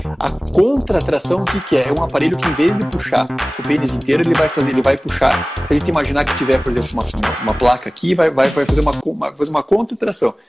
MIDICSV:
0, 0, Header, 1, 3, 480
1, 0, Start_track
1, 0, Key_signature, -3, "minor"
1, 0, Tempo, 480000
1, 1008, Time_signature, 4, 2, 24, 8
1, 9008, End_track
2, 0, Start_track
2, 0, Title_t, "Analog synth bass"
2, 0, Program_c, 0, 38
2, 45, Note_on_c, 0, 39, 85
2, 136, Note_off_c, 0, 39, 0
2, 175, Note_on_c, 0, 27, 42
2, 264, Note_off_c, 0, 27, 0
2, 285, Note_on_c, 0, 27, 90
2, 376, Note_off_c, 0, 27, 0
2, 414, Note_on_c, 0, 27, 82
2, 525, Note_on_c, 0, 39, 87
2, 540, Note_off_c, 0, 27, 0
2, 616, Note_off_c, 0, 39, 0
2, 764, Note_on_c, 0, 27, 87
2, 855, Note_off_c, 0, 27, 0
2, 894, Note_on_c, 0, 27, 89
2, 971, Note_off_c, 0, 27, 0
2, 1004, Note_on_c, 0, 36, 99
2, 1096, Note_off_c, 0, 36, 0
2, 1244, Note_on_c, 0, 48, 95
2, 1336, Note_off_c, 0, 48, 0
2, 1374, Note_on_c, 0, 48, 98
2, 1452, Note_off_c, 0, 48, 0
2, 1485, Note_on_c, 0, 36, 87
2, 1576, Note_off_c, 0, 36, 0
2, 1726, Note_on_c, 0, 48, 83
2, 1816, Note_off_c, 0, 48, 0
2, 1854, Note_on_c, 0, 48, 105
2, 1932, Note_off_c, 0, 48, 0
2, 1964, Note_on_c, 0, 36, 96
2, 2088, Note_off_c, 0, 36, 0
2, 2094, Note_on_c, 0, 48, 43
2, 2184, Note_off_c, 0, 48, 0
2, 2204, Note_on_c, 0, 48, 89
2, 2296, Note_off_c, 0, 48, 0
2, 2334, Note_on_c, 0, 48, 82
2, 2443, Note_on_c, 0, 36, 81
2, 2458, Note_off_c, 0, 48, 0
2, 2535, Note_off_c, 0, 36, 0
2, 2683, Note_on_c, 0, 48, 94
2, 2775, Note_off_c, 0, 48, 0
2, 2815, Note_on_c, 0, 48, 97
2, 2892, Note_off_c, 0, 48, 0
2, 2924, Note_on_c, 0, 36, 97
2, 3016, Note_off_c, 0, 36, 0
2, 3055, Note_on_c, 0, 48, 44
2, 3144, Note_off_c, 0, 48, 0
2, 3162, Note_on_c, 0, 48, 100
2, 3255, Note_off_c, 0, 48, 0
2, 3295, Note_on_c, 0, 48, 102
2, 3372, Note_off_c, 0, 48, 0
2, 3404, Note_on_c, 0, 36, 88
2, 3496, Note_off_c, 0, 36, 0
2, 3646, Note_on_c, 0, 48, 85
2, 3737, Note_off_c, 0, 48, 0
2, 3776, Note_on_c, 0, 48, 101
2, 3852, Note_off_c, 0, 48, 0
2, 3885, Note_on_c, 0, 36, 97
2, 4010, Note_off_c, 0, 36, 0
2, 4016, Note_on_c, 0, 48, 44
2, 4105, Note_off_c, 0, 48, 0
2, 4126, Note_on_c, 0, 48, 91
2, 4217, Note_off_c, 0, 48, 0
2, 4255, Note_on_c, 0, 48, 84
2, 4365, Note_on_c, 0, 36, 82
2, 4380, Note_off_c, 0, 48, 0
2, 4456, Note_off_c, 0, 36, 0
2, 4605, Note_on_c, 0, 48, 95
2, 4696, Note_off_c, 0, 48, 0
2, 4736, Note_on_c, 0, 48, 95
2, 4812, Note_off_c, 0, 48, 0
2, 4847, Note_on_c, 0, 41, 99
2, 4937, Note_off_c, 0, 41, 0
2, 5086, Note_on_c, 0, 29, 100
2, 5177, Note_off_c, 0, 29, 0
2, 5217, Note_on_c, 0, 29, 104
2, 5293, Note_off_c, 0, 29, 0
2, 5328, Note_on_c, 0, 41, 90
2, 5417, Note_off_c, 0, 41, 0
2, 5567, Note_on_c, 0, 29, 85
2, 5657, Note_off_c, 0, 29, 0
2, 5699, Note_on_c, 0, 29, 106
2, 5774, Note_off_c, 0, 29, 0
2, 5807, Note_on_c, 0, 41, 99
2, 5932, Note_off_c, 0, 41, 0
2, 5938, Note_on_c, 0, 29, 44
2, 6026, Note_off_c, 0, 29, 0
2, 6048, Note_on_c, 0, 29, 88
2, 6138, Note_off_c, 0, 29, 0
2, 6177, Note_on_c, 0, 29, 83
2, 6288, Note_on_c, 0, 41, 82
2, 6303, Note_off_c, 0, 29, 0
2, 6378, Note_off_c, 0, 41, 0
2, 6529, Note_on_c, 0, 27, 97
2, 6618, Note_off_c, 0, 27, 0
2, 6657, Note_on_c, 0, 27, 98
2, 6733, Note_off_c, 0, 27, 0
2, 6768, Note_on_c, 0, 39, 98
2, 6858, Note_off_c, 0, 39, 0
2, 6898, Note_on_c, 0, 27, 43
2, 6985, Note_off_c, 0, 27, 0
2, 7007, Note_on_c, 0, 27, 99
2, 7097, Note_off_c, 0, 27, 0
2, 7136, Note_on_c, 0, 27, 101
2, 7212, Note_off_c, 0, 27, 0
2, 7247, Note_on_c, 0, 39, 90
2, 7337, Note_off_c, 0, 39, 0
2, 7489, Note_on_c, 0, 27, 86
2, 7578, Note_off_c, 0, 27, 0
2, 7619, Note_on_c, 0, 27, 103
2, 7694, Note_off_c, 0, 27, 0
2, 8690, Note_on_c, 0, 36, 99
2, 8778, Note_off_c, 0, 36, 0
2, 8930, Note_on_c, 0, 48, 99
2, 9008, Note_off_c, 0, 48, 0
2, 9008, End_track
3, 0, Start_track
3, 0, Title_t, "Drums"
3, 1008, Note_on_c, 9, 42, 79
3, 1108, Note_off_c, 9, 42, 0
3, 1137, Note_on_c, 9, 42, 54
3, 1237, Note_off_c, 9, 42, 0
3, 1247, Note_on_c, 9, 46, 105
3, 1347, Note_off_c, 9, 46, 0
3, 1484, Note_on_c, 9, 39, 122
3, 1485, Note_on_c, 9, 42, 82
3, 1584, Note_off_c, 9, 39, 0
3, 1585, Note_off_c, 9, 42, 0
3, 1615, Note_on_c, 9, 42, 53
3, 1715, Note_off_c, 9, 42, 0
3, 1725, Note_on_c, 9, 46, 90
3, 1825, Note_off_c, 9, 46, 0
3, 1966, Note_on_c, 9, 42, 82
3, 2066, Note_off_c, 9, 42, 0
3, 2095, Note_on_c, 9, 42, 54
3, 2195, Note_off_c, 9, 42, 0
3, 2204, Note_on_c, 9, 46, 105
3, 2304, Note_off_c, 9, 46, 0
3, 2333, Note_on_c, 9, 42, 36
3, 2433, Note_off_c, 9, 42, 0
3, 2442, Note_on_c, 9, 39, 121
3, 2442, Note_on_c, 9, 42, 84
3, 2542, Note_off_c, 9, 39, 0
3, 2542, Note_off_c, 9, 42, 0
3, 2572, Note_on_c, 9, 42, 56
3, 2672, Note_off_c, 9, 42, 0
3, 2682, Note_on_c, 9, 46, 92
3, 2782, Note_off_c, 9, 46, 0
3, 2814, Note_on_c, 9, 42, 39
3, 2914, Note_off_c, 9, 42, 0
3, 2925, Note_on_c, 9, 42, 76
3, 3025, Note_off_c, 9, 42, 0
3, 3055, Note_on_c, 9, 42, 53
3, 3155, Note_off_c, 9, 42, 0
3, 3162, Note_on_c, 9, 46, 109
3, 3262, Note_off_c, 9, 46, 0
3, 3401, Note_on_c, 9, 39, 127
3, 3402, Note_on_c, 9, 42, 80
3, 3501, Note_off_c, 9, 39, 0
3, 3502, Note_off_c, 9, 42, 0
3, 3534, Note_on_c, 9, 42, 53
3, 3634, Note_off_c, 9, 42, 0
3, 3644, Note_on_c, 9, 46, 94
3, 3744, Note_off_c, 9, 46, 0
3, 3884, Note_on_c, 9, 42, 82
3, 3984, Note_off_c, 9, 42, 0
3, 4014, Note_on_c, 9, 42, 53
3, 4114, Note_off_c, 9, 42, 0
3, 4124, Note_on_c, 9, 46, 112
3, 4224, Note_off_c, 9, 46, 0
3, 4256, Note_on_c, 9, 42, 36
3, 4356, Note_off_c, 9, 42, 0
3, 4362, Note_on_c, 9, 39, 127
3, 4363, Note_on_c, 9, 42, 78
3, 4462, Note_off_c, 9, 39, 0
3, 4463, Note_off_c, 9, 42, 0
3, 4495, Note_on_c, 9, 42, 54
3, 4595, Note_off_c, 9, 42, 0
3, 4604, Note_on_c, 9, 46, 95
3, 4704, Note_off_c, 9, 46, 0
3, 4736, Note_on_c, 9, 42, 36
3, 4836, Note_off_c, 9, 42, 0
3, 4843, Note_on_c, 9, 42, 78
3, 4943, Note_off_c, 9, 42, 0
3, 4973, Note_on_c, 9, 42, 51
3, 5073, Note_off_c, 9, 42, 0
3, 5086, Note_on_c, 9, 46, 113
3, 5186, Note_off_c, 9, 46, 0
3, 5324, Note_on_c, 9, 39, 122
3, 5324, Note_on_c, 9, 42, 78
3, 5424, Note_off_c, 9, 39, 0
3, 5424, Note_off_c, 9, 42, 0
3, 5456, Note_on_c, 9, 42, 51
3, 5556, Note_off_c, 9, 42, 0
3, 5565, Note_on_c, 9, 46, 97
3, 5665, Note_off_c, 9, 46, 0
3, 5805, Note_on_c, 9, 42, 76
3, 5905, Note_off_c, 9, 42, 0
3, 5938, Note_on_c, 9, 42, 54
3, 6038, Note_off_c, 9, 42, 0
3, 6045, Note_on_c, 9, 46, 112
3, 6145, Note_off_c, 9, 46, 0
3, 6180, Note_on_c, 9, 42, 35
3, 6280, Note_off_c, 9, 42, 0
3, 6286, Note_on_c, 9, 39, 125
3, 6287, Note_on_c, 9, 42, 78
3, 6386, Note_off_c, 9, 39, 0
3, 6387, Note_off_c, 9, 42, 0
3, 6416, Note_on_c, 9, 42, 53
3, 6516, Note_off_c, 9, 42, 0
3, 6527, Note_on_c, 9, 46, 100
3, 6627, Note_off_c, 9, 46, 0
3, 6659, Note_on_c, 9, 42, 37
3, 6759, Note_off_c, 9, 42, 0
3, 6768, Note_on_c, 9, 42, 76
3, 6868, Note_off_c, 9, 42, 0
3, 6898, Note_on_c, 9, 42, 53
3, 6998, Note_off_c, 9, 42, 0
3, 7008, Note_on_c, 9, 46, 109
3, 7108, Note_off_c, 9, 46, 0
3, 7247, Note_on_c, 9, 39, 119
3, 7247, Note_on_c, 9, 42, 77
3, 7347, Note_off_c, 9, 39, 0
3, 7347, Note_off_c, 9, 42, 0
3, 7378, Note_on_c, 9, 42, 50
3, 7478, Note_off_c, 9, 42, 0
3, 7486, Note_on_c, 9, 46, 99
3, 7586, Note_off_c, 9, 46, 0
3, 8446, Note_on_c, 9, 38, 97
3, 8546, Note_off_c, 9, 38, 0
3, 8688, Note_on_c, 9, 36, 116
3, 8688, Note_on_c, 9, 42, 84
3, 8688, Note_on_c, 9, 49, 105
3, 8689, Note_on_c, 9, 82, 45
3, 8788, Note_off_c, 9, 36, 0
3, 8788, Note_off_c, 9, 42, 0
3, 8788, Note_off_c, 9, 49, 0
3, 8789, Note_off_c, 9, 82, 0
3, 8820, Note_on_c, 9, 42, 55
3, 8821, Note_on_c, 9, 82, 22
3, 8920, Note_off_c, 9, 42, 0
3, 8921, Note_off_c, 9, 82, 0
3, 8927, Note_on_c, 9, 46, 108
3, 8928, Note_on_c, 9, 82, 80
3, 9008, Note_off_c, 9, 46, 0
3, 9008, Note_off_c, 9, 82, 0
3, 9008, End_track
0, 0, End_of_file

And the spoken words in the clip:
A contratração, o que, que é? É um aparelho que, em vez de puxar o pênis inteiro, ele vai fazer, ele vai puxar. Se a gente imaginar que tiver, por exemplo, uma, uma, uma placa aqui, vai, vai, vai fazer uma, uma, fazer uma contratração.